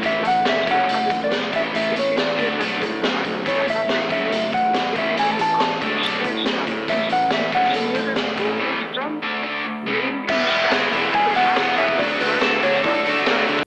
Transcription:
<<
  \new Staff \with { instrumentName = "Clean electric guitar" } { \time 4/4 \key d \lydian \tempo 4 = 140 e''8 fis''8 e''8 fis''4~ fis''16 d''8. e''8 | e''8 cis''8 d''4 r2 | cis''8 e''4 e''4 fis''4 e''8 | gis''16 a''16 a''2. r8 |
e''8 fis''8 e''8 fis''8 a'2~ | a'2. r4 | e''2 gis''8 fis''4 e''8 | d''8 b'4 cis''8 d''4. r8 | }
  \new Staff \with { instrumentName = "Overdriven electric guitar" } { \time 4/4 \key d \lydian r1 | r1 | r1 | r1 |
r1 | r1 | b8 b8 gis'8 e'8 gis'8 b8 b8 b8 | fis8 a8 a'8 d'8 a'8 a8 fis8 a8 | }
  \new Staff \with { instrumentName = "Overdriven electric guitar" } { \clef bass \time 4/4 \key d \lydian <a, e a>8 <a, e>8 <a, e>8 <fis a cis'>8 <fis a>8 <fis a>8 <fis a>8 <a, e a>8 | <a, e a>8 <a, e>8 <a, e>8 <d a d'>8 <d a d'>8 <d a>8 <d a>8 <d a>8 | <a, e a>8 <a, e>8 <a, e>8 <fis a cis'>8 <fis a>8 <fis a>8 <fis a>8 <a, e a>8 | <a, e a>8 <a, e>8 <a, e>8 <d a d'>8 <d a d'>8 <d a>8 <d a>8 <d a>8 |
<a, e a>8 <a, e>8 <a, e>8 <fis a cis'>8 <fis a>8 <fis a>8 <fis a>8 <a, e a>8 | <a, e a>8 <a, e>8 <a, e>8 <d a d'>8 <d a d'>8 <d a>8 <e gis b>8 <e gis>8 | <e gis b e'>8 <gis b e'>8 <e gis b e'>8 <gis b e'>4 <gis b e'>8 <e gis b e'>4 | <d a d' fis'>8 <a d' fis'>8 <d a d' fis'>8 <a d' fis'>4 <a d' fis'>8 <d a d' fis'>4 | }
  \new Staff \with { instrumentName = "Picked electric bass" } { \clef bass \time 4/4 \key d \lydian a,,8 a,,8 f,,8 fis,,8 fis,,8 a,,8 fis,,8 a,,8 | a,,8 a,,8 a,,8 d,8 b,,8 a,8 fis,8 b,,8 | a,,8 a,,8 a,,8 fis,,8 fis,,8 a,,8 gis,,8 a,,8 | a,,8 a,,8 a,,8 d,8 b,,8 a,8 fis,8 a,8 |
a,,8 a,,8 a,,8 fis,,8 fis,,8 a,,8 fis,,8 a,,8 | r1 | e,,8 e,,8 gis,,8 e,,8 e,,4 e,,8 e,,8 | d,8 d,8 d,8 d,8 a,8 d,8 d,8 d8 | }
  \new DrumStaff \with { instrumentName = "Drums" } \drummode { \time 4/4 <hh bd>8 hh8 <hh sn>8 <hh bd>8 hh8 <hh bd>8 <hh sn>8 <hh bd>8 | hh8 hh8 <hh sn>8 <hh bd>8 hh8 <hh bd>8 <hh sn>8 <hh bd>8 | <hh bd>8 hh8 <hh sn>8 <hh bd>8 hh8 <hh bd>8 <hh sn>8 <hh bd>8 | hh8 hh8 <hh sn>8 <hh bd>8 hh8 <hh bd>8 <hh sn>8 <hh bd>8 |
<hh bd>8 hh8 <hh sn>8 <hh bd>16 sn16 hh8 <hh bd>8 <hh sn>8 <hh bd>8 | r4 r4 r4 r4 | <cymc bd>8 hho8 <hho sn>8 hho8 <hho bd>8 hho8 <hho sn>8 hho16 bd16 | <hho bd>8 hho8 <hho sn>8 hho8 <hho bd>8 hho8 <hho sn>8 hho16 bd16 | }
>>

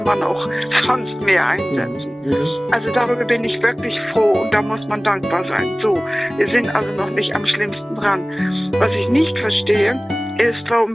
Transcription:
\new Staff \with { instrumentName = "Nylon-string guitar" } { \time 3/4 \key d \major \tempo 4 = 84 << { b'4 a'8 d''8 cis''4 | b'8 a'16 cis''16 b'4 d''8 e''16 cis''16 | d''4 cis''8 fis''8 e''8. cis''16 | d''16 b'16 cis''8 d''4 a'8 r8 |
b'4. g''8 fis''4 | } \\ { d8 a8 fis'8 g'8 fis'8 d'8 | d8 g'8 e'8 fis'8 e'8 d'8 | cis8 g'8 e'8 fis'8 e'8 cis'8 | d8 fis'8 d'8 e'8 d'8 fis8 |
g,8 fis'8 d'8 e'8 d'8 d8 | } >> }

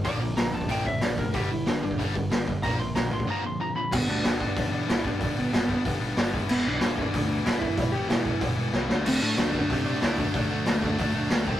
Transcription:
<<
  \new Staff \with { instrumentName = "Lead electric guitar" } { \time 4/4 \key d \mixolydian \tempo 4 = 187 d'''4 bes''8 a''8 g''8 e''8 d''8 bes'8 | g'8 e'8 d'8 d'8 r2 | bes''8 c'''8 bes''8 c'''8 bes''8 c'''8 bes''8 b''8 | b8 d'4~ d'16 d'8. d'8 e'8 d'8~ |
d'8 b8 b4 r2 | b8 d'4~ d'16 d'8. d'8 e'8 e'8~ | e'8 g'8 e'4 r2 | c'8 d'4~ d'16 d'8. d'8 e'8 d'8~ |
d'8 a8 a4 r2 | }
  \new Staff \with { instrumentName = "Distorted electric guitar" } { \clef bass \time 4/4 \key d \mixolydian <bes, d f>8 <bes, d>8 <bes, d>8 <bes, d>8 <bes, d f>8 <bes, d>8 <bes, d>8 <bes, d>8 | <g, d g>8 <g, d>8 <g, d>8 <g, d>8 <g, d g>8 <g, d>8 <g, d>8 <g, d>8 | <bes, d f>8 <bes, d>8 <bes, d>8 <bes, d>8 <bes, d f>8 <bes, d>8 <bes, d>8 <bes, d>8 | <g, d g b d'>8 <g, d g b d'>8 <g, d g b d'>8 <g, d g b d'>8 <g, d g b d'>8 <g, d g b d'>8 <g, d g b d'>8 <g, d g b d'>8 |
<g, d g b d'>8 <g, d g b d'>8 <g, d g b d'>8 <g, d g b d'>8 <g, d g b d'>8 <g, d g b d'>8 <g, d g b d'>8 <e g b e'>8 | <e g b e'>8 <e g b e'>8 <e g b e'>8 <e g b e'>8 <e g b e'>8 <e g b e'>8 <e g b e'>8 <e g b e'>8 | <e g b e'>8 <e g b e'>8 <e g b e'>8 <e g b e'>8 <e g b e'>8 <e g b e'>8 <e g b e'>8 <d fis a d'>8 | <d fis a d'>8 <d fis a d'>8 <d fis a d'>8 <d fis a d'>8 <d fis a d'>8 <d fis a d'>8 <d fis a d'>8 <d fis a d'>8 |
<d fis a d'>8 <d fis a d'>8 <d fis a d'>8 <d fis a d'>8 <d fis a d'>8 <d fis a d'>8 <d fis a d'>8 <c g c' e'>8 | }
  \new Staff \with { instrumentName = "Distorted electric guitar" } { \clef bass \time 4/4 \key d \mixolydian <bes, f bes>8 <bes, f>8 <bes, f>8 <bes, f>8 <bes, f bes>8 <bes, f>8 <bes, f>8 <bes, f>8 | <g, d g>8 <g, d>8 <g, d>8 <g, d>8 <g, d g>8 <g, d>8 <g, d>8 <g, d>8 | <bes, f bes>8 <bes, f>8 <bes, f>8 <bes, f>8 <bes, f bes>8 <bes, f>8 <bes, f>8 <bes, f>8 | r1 |
r1 | r1 | r1 | <d a d'>8 <d a d'>8 <d a d'>8 <d a d'>8 <d a d'>8 <d a d'>8 <d a d'>8 <d a d'>8 |
<d a d'>8 <d a d'>8 <d a d'>8 <d a d'>8 <d a d'>8 <d a d'>8 <d a d'>8 <c g c'>8 | }
  \new Staff \with { instrumentName = "Picked electric bass" } { \clef bass \time 4/4 \key d \mixolydian bes,,8 bes,,8 bes,,8 bes,,8 bes,,8 bes,,8 bes,,8 f,,8 | g,,8 g,,8 g,,8 g,,8 g,,8 g,,8 g,,8 g,,8 | bes,,8 bes,,8 bes,,8 a,,8 r2 | g,,8 d,8 g,,4 e,4 g,,4 |
g,,8 g,,8 g,,8 g,,8 g,,8 g,,8 g,,8 e,,8 | e,,8 b,,8 e,,4 d,4 e,,4 | e,,8 e,,8 e,,8 e,,8 e,,8 e,,8 c,8 d,8 | d,8 a,8 d,4 c4 d,4 |
d,8 d,8 d,8 d,8 d,8 d,8 d,8 c,8 | }
  \new DrumStaff \with { instrumentName = "Drums" } \drummode { \time 4/4 <hho bd>4 <hho sn>8. bd16 <hho bd>8 bd8 <hho sn>8 bd8 | <hho bd>4 <hho sn>8. bd16 <hho bd>8 bd8 <hho sn>8 bd8 | <hho bd>4 <hho sn>8. bd16 r4 r4 | <cymc bd>4 <hho sn>8 bd8 <hho bd>4 <hho sn>8 bd8 |
<hho bd>4 <hho sn>8 bd8 <hho bd>4 <hho sn>8 bd8 | cymc4 <hho sn>8 bd8 <hho bd>4 <hho sn>8 bd8 | <hho bd>4 <hho sn>8 bd8 <hho bd>4 sn8 sn8 | <cymc hho>4 <hho sn>8 bd8 <hho bd>4 <hho sn>8 bd8 |
<hho bd>4 <hho sn>8 bd8 <hho bd>4 <hho sn>8 bd8 | }
>>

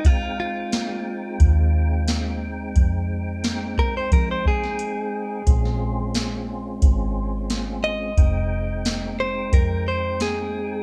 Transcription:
<<
  \new Staff \with { instrumentName = "Clean electric guitar" } { \time 4/4 \key f \minor \tempo 4 = 89 f'8 f'2. r8 | r4. bes'16 c''16 bes'16 c''16 aes'4.~ | aes'4. r2 ees''8~ | ees''4. c''8 bes'8 c''8 aes'4 | }
  \new Staff \with { instrumentName = "Tonewheel organ" } { \time 4/4 \key f \minor <aes c' ees' g''>1~ | <aes c' ees' g''>1 | <aes c' des' f'>1 | <aes c' ees' g''>1 | }
  \new Staff \with { instrumentName = "Fingered electric bass" } { \clef bass \time 4/4 \key f \minor r2 ees,2 | f,2 f2 | bes,,2 aes,,2 | f,,2 f,2 | }
  \new DrumStaff \with { instrumentName = "Drums" } \drummode { \time 4/4 <hh bd>4 <hh sn>4 <hh bd>4 <hh sn>4 | <hh bd>4 <hh sn>8 bd8 <hh bd>8 bd16 sn16 hh4 | <hh bd>16 sn8. <hh sn>4 <hh bd>4 <hh sn>4 | <hh bd>4 <hh sn>4 <hh bd>4 <hh sn>4 | }
>>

